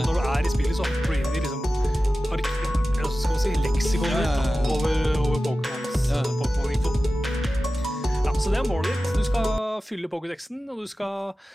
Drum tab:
HH |x-x-x-x-x-x-x---x-x-x-x-x-x-x---|x-x-x-x-x-x-x---x-x-x-x-x-x-x---|x-x-x-x-x-x-o---x-x-x-x-x-x-xxxx|x-x-x-x-x-x-x---x-x-x-x-x-x-x---|
CP |----------------x---x-----------|----------------x---------------|----------------x---------------|----------------x---------------|
BD |o-----o---o---------o-----------|o---o-o---------------o---------|o-----o---o---------o---o-------|o---o-o---------------o---------|

HH |x-x-x-x-x-x-x---x-x-x-x-x-x-x---|x-x-x-x-x-x-x---x-x-x-x-x-x-x---|
CP |----------------x---x-----------|----------------x---------------|
BD |o-----o---o---------o-----------|o---o-o---------------o---------|